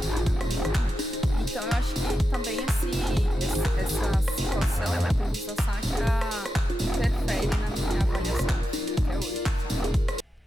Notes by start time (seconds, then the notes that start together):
Already playing: D#4 G#4 C5
0.02 G#1, open hi-hat, tambourine
0.16 F4, closed hi-hat, tambourine
0.26 D#1, kick, closed hi-hat, tambourine
0.41 cross-stick, closed hi-hat, tambourine
0.51 open hi-hat, tambourine
0.65 G#1, cross-stick, closed hi-hat, tambourine
0.74 kick, clap, closed hi-hat, tambourine
0.89 closed hi-hat
0.99 D#4, open hi-hat, tambourine
1.13 D#4, closed hi-hat, tambourine
1.23 F1, kick, closed hi-hat, tambourine
1.37 tambourine
1.47 open hi-hat, tambourine
1.62 closed hi-hat, tambourine
1.72 kick, clap, closed hi-hat, tambourine
1.86 closed hi-hat, tambourine
1.96 F1, open hi-hat, tambourine
2.10 G#4, closed hi-hat, tambourine
2.20 kick, closed hi-hat, tambourine
2.34 cross-stick, closed hi-hat, tambourine
2.44 open hi-hat, tambourine
2.58 cross-stick, closed hi-hat, tambourine
2.68 kick, clap, closed hi-hat, tambourine
2.83 F4, closed hi-hat
2.93 F1, open hi-hat, tambourine
3.07 closed hi-hat, tambourine
3.17 F1 G#4, kick, closed hi-hat, tambourine
3.31 tambourine
3.41 open hi-hat, tambourine
3.55 G#1, closed hi-hat, tambourine
3.65 A#4, kick, clap, closed hi-hat, tambourine
3.79 F1, closed hi-hat, tambourine
3.89 G#1, open hi-hat, tambourine
4.03 closed hi-hat, tambourine
4.13 kick, closed hi-hat, tambourine
4.28 cross-stick, closed hi-hat, tambourine
4.38 F1, open hi-hat, tambourine
4.52 cross-stick, closed hi-hat, tambourine
4.62 kick, clap, closed hi-hat, tambourine
4.76 F2, closed hi-hat
4.86 open hi-hat, tambourine
5.00 closed hi-hat, tambourine
5.10 D#1 F4, kick, closed hi-hat, tambourine
5.25 tambourine
5.30 A#4
5.34 open hi-hat, tambourine
5.49 closed hi-hat, tambourine
5.59 kick, clap, closed hi-hat, tambourine
5.73 closed hi-hat, tambourine
5.81 D#1 D5, open hi-hat, tambourine
5.97 G#4, closed hi-hat, tambourine
6.07 kick, closed hi-hat, tambourine
6.21 cross-stick, closed hi-hat, tambourine
6.31 open hi-hat, tambourine
6.46 cross-stick, closed hi-hat, tambourine
6.55 kick, clap, closed hi-hat
6.70 F4, closed hi-hat
6.79 D#1, open hi-hat, tambourine
6.94 closed hi-hat, tambourine
7.04 D#1, kick, closed hi-hat, tambourine
7.18 tambourine
7.28 open hi-hat, tambourine
7.42 F1 G#4, closed hi-hat, tambourine
7.52 kick, clap, closed hi-hat, tambourine
7.67 D#1, closed hi-hat, tambourine
7.76 F1, open hi-hat, tambourine
7.91 F4, closed hi-hat, tambourine
8.01 A#1, kick, closed hi-hat, tambourine
8.15 cross-stick, closed hi-hat, tambourine
8.24 open hi-hat, tambourine
8.39 F1, cross-stick, closed hi-hat, tambourine
8.49 kick, clap, closed hi-hat, tambourine
8.63 closed hi-hat
8.73 D#4, open hi-hat, tambourine
8.87 D#4, closed hi-hat, tambourine
8.97 D#1, kick, closed hi-hat, tambourine
9.12 tambourine
9.22 open hi-hat, tambourine
9.36 closed hi-hat, tambourine
9.45 kick, clap, closed hi-hat, tambourine
9.59 closed hi-hat, tambourine
9.70 D#1, open hi-hat, tambourine
9.84 G#4, closed hi-hat, tambourine
9.94 kick, closed hi-hat, tambourine
10.08 cross-stick, closed hi-hat, tambourine